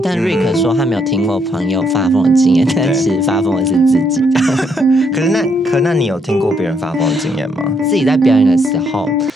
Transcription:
tine electric piano
0.32 A4
0.54 E4
0.97 D4
1.18 E4
1.60 D4
1.82 D4
2.03 C4
2.25 C4
2.67 D4
2.88 E4
3.10 D4
3.31 E4
3.52 D4
3.74 C4
3.95 D4
4.16 C4
4.80 C4
5.01 D4
5.22 E4
5.44 F4
5.66 F4
6.29 G4
6.51 D#4
6.94 D4
7.16 D#4
7.58 D4
7.79 D4
8.00 C4
8.22 C4
8.65 D4
8.86 D#4
9.07 D4

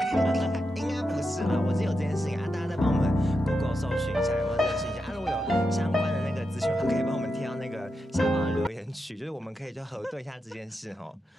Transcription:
grand piano
Already playing: A2 G3 A3 B3 C4 F#5
0.11 F#2 E3 A3 C4
0.16 E5
0.79 D4
1.02 E4
1.24 F#4
1.40 G2 F3
1.47 B3 D#4
2.13 G4
2.47 F4
2.78 C2 G2 D#3 F3 A#3
2.83 D3
3.48 C5
3.91 C5
4.15 A#4 D5
4.59 D#5
5.27 G5
5.47 G2 F3 A#3 F5
5.52 C#4 A#4
5.94 D#5
6.62 A#4 E5
6.82 C3 G3 A#3
6.87 E4
8.14 F2 D#3
8.19 G#3 G#4 C5
8.25 G5
8.55 G#4

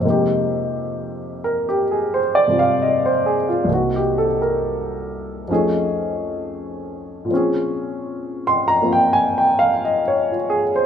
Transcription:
grand piano
0.00 F2 C3 G#3
0.05 A#3 D#4
0.10 G4
1.44 A#4
1.69 G4
1.91 G#4
2.14 C5
2.35 D5
2.48 C3 G3 C4 F4
2.59 F5
2.82 D#5
3.06 C5
3.26 G#4
3.49 F4
3.64 C2 C3
3.70 A#3 D#4 F#4
3.96 G4
4.18 A4
4.42 A#4
5.48 F2 F3 A3 C#4 D#4
5.53 G#4
7.25 A#2 F3
7.31 C4 C#4
7.36 G#4
8.47 C6
8.68 A#5
8.81 F3 A#3 C4 F4
8.93 G5
9.13 G#5
9.38 G5
9.59 F5
9.85 D#5
10.08 C#5
10.31 F4
10.50 G#4
10.76 C5

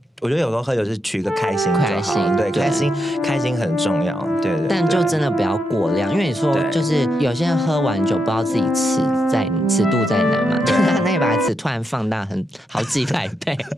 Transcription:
pipe organ
1.25 A4
1.52 G4
2.06 F4
2.60 E4
3.14 D4
3.67 D4
4.21 E4
4.75 F4
5.28 E4
5.82 D4
6.35 E4
6.88 B3
7.42 C4
7.69 D4
7.95 E4
8.49 C4
9.56 G3
9.82 E5
10.10 A3 D5
10.37 B3
10.63 C4 C5
11.17 D4 B4
11.43 E4

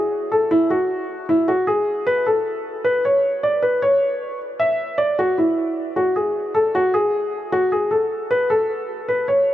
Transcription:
grand piano
Already playing: G#4
0.32 A4
0.51 E4
0.70 F#4
1.29 E4
1.48 F#4
1.67 G#4
2.07 B4
2.26 A4
2.85 B4
3.05 C#5
3.43 D5
3.62 B4
3.82 C#5
4.60 E5
4.98 D5
5.19 F#4
5.38 E4
5.96 F#4
6.16 G#4
6.55 A4
6.75 F#4
6.94 G#4
7.52 F#4
7.72 G#4
7.91 A4
8.31 B4
8.50 A4
9.08 B4
9.28 C#5

